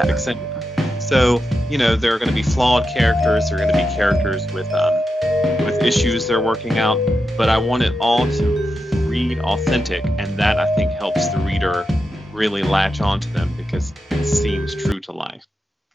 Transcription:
0.03 G1 D5, kick, ride
0.26 snare
0.61 ride
0.78 G#1, snare, hi-hat pedal, ride
1.15 A#1, kick
1.36 ride
1.51 kick, ride
1.88 kick
2.11 ride
2.25 D2, snare, hi-hat pedal, ride
2.47 kick, snare
2.63 D#5
2.84 F5, muted picked electric bass stroke, ride
3.00 D#2, kick, ride
3.21 D#5, snare
3.37 E5
3.58 D#5, ride
3.74 C2 F5, snare, hi-hat pedal, ride
3.96 D#5
4.11 G#1 D5, kick
4.33 ride
4.48 ride
4.70 D#5
5.07 ride
5.22 F#1 A#4, hi-hat pedal, ride
5.44 snare
5.59 G#4, snare
5.80 snare, ride
5.96 G1 B4, kick, ride
6.19 snare
6.33 D5
6.54 ride
6.70 G#1 B4, snare, hi-hat pedal, ride
7.07 A#1 C5, kick
7.28 ride
7.44 A#4, kick, ride
7.80 kick
8.03 ride
8.12 G4
8.17 D2 G#4, snare, hi-hat pedal, ride
8.40 kick, snare
8.56 G4
8.76 muted picked electric bass stroke, ride
8.92 D#2, kick, ride
9.15 snare
9.30 A#4
9.51 ride
9.66 C2 D5, snare, hi-hat pedal, ride
10.04 G#1, kick
10.25 ride
10.41 D#5, kick, ride
10.77 kick
11.01 ride
11.15 F#1 F5, snare, hi-hat pedal, ride
11.37 kick, snare
11.52 kick
11.74 muted picked electric bass stroke, ride
11.89 G1, kick, ride
12.12 snare
12.47 ride
12.63 D2, snare, hi-hat pedal, ride
13.01 A#1, kick
13.22 ride
13.37 kick, ride
13.73 kick
13.96 ride
14.11 D2 G#4, snare, hi-hat pedal, ride
14.32 kick, snare
14.48 G4
14.69 muted picked electric bass stroke, ride
14.85 kick, ride

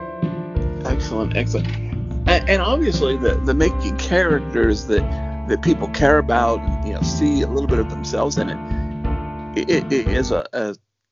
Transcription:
Already playing: F3 D4 E4 A4 C5
0.22 F3 D4, snare, ride
0.54 D2 D4 A#4, kick, ride
0.89 D4 A4, kick, ride
1.24 A1, ride
1.59 snare
1.92 A#1, mid tom
2.11 floor tom
2.26 C2 C3 C4 D4 G4 C5, kick, crash
2.60 closed hi-hat
2.94 C4 D4 G4 C5, snare, closed hi-hat
3.28 C2, kick, closed hi-hat
3.61 C4 D4 G4 C5, kick, closed hi-hat
3.95 closed hi-hat
4.29 C4 D4 G4 A#4, snare, closed hi-hat
4.63 kick, closed hi-hat
4.97 C#2 C#3 A3 C#4 E4 A4, kick, closed hi-hat
5.32 closed hi-hat
5.65 A3 C#4 E4 A4, snare, closed hi-hat
5.99 C#2, kick, closed hi-hat
6.33 A3 C#4 E4 A4, closed hi-hat
6.67 C#2, kick, closed hi-hat
7.01 E2 A3 C4 E4 G4, snare, closed hi-hat
7.08 C#4
7.35 C#2, closed hi-hat
7.68 D2 D3 A3 D4 F4 A4, kick, closed hi-hat
8.03 closed hi-hat
8.36 A3 D4 F4 A4, snare, closed hi-hat
8.70 D2, kick, closed hi-hat
8.90 snare
9.04 A3 D4 F4 A4, kick, closed hi-hat
9.39 closed hi-hat
9.72 A3 D4 F4 A4, snare, closed hi-hat
10.06 G1 G2 A#3 D4 G4 A4, kick, closed hi-hat

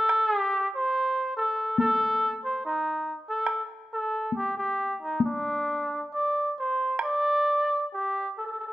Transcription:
Already playing: A4
0.09 taiko rim
0.39 G4
0.76 C5
1.37 A4
1.78 A4, taiko high
2.44 C5
2.66 D#4
3.30 A4
3.47 taiko rim
3.94 A4
4.32 taiko high
4.37 G4
4.58 G4
5.02 D#4
5.20 taiko high
5.26 D4
6.14 D5
6.59 C5
6.99 taiko rim
7.04 D5
7.94 G4
8.38 A4
8.46 A4
8.52 A4
8.60 A4
8.67 A4

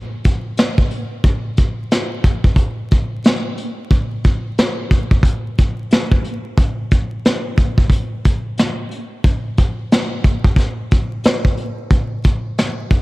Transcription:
0.24 kick, closed hi-hat
0.57 snare, closed hi-hat
0.78 kick
0.91 closed hi-hat
1.24 kick, closed hi-hat
1.57 kick, closed hi-hat
1.91 snare, closed hi-hat
2.24 kick, closed hi-hat
2.44 kick
2.56 kick, closed hi-hat
2.91 kick, closed hi-hat
3.24 snare, closed hi-hat
3.57 closed hi-hat
3.91 kick, closed hi-hat
4.24 kick, closed hi-hat
4.58 snare, closed hi-hat
4.91 kick, closed hi-hat
5.11 kick
5.23 kick, closed hi-hat
5.58 kick, closed hi-hat
5.91 snare, closed hi-hat
6.12 kick
6.24 closed hi-hat
6.58 kick, closed hi-hat
6.91 kick, closed hi-hat
7.25 snare, closed hi-hat
7.58 kick, closed hi-hat
7.78 kick
7.90 kick, closed hi-hat
8.25 kick, closed hi-hat
8.58 snare, closed hi-hat
8.91 closed hi-hat
9.24 kick, closed hi-hat
9.57 kick, closed hi-hat
9.92 snare, closed hi-hat
10.24 kick, closed hi-hat
10.44 kick
10.56 kick, snare, closed hi-hat
10.91 kick, closed hi-hat
11.24 snare, closed hi-hat
11.45 kick
11.57 closed hi-hat
11.91 kick, closed hi-hat
12.24 kick, closed hi-hat
12.58 snare, closed hi-hat
12.90 kick, closed hi-hat

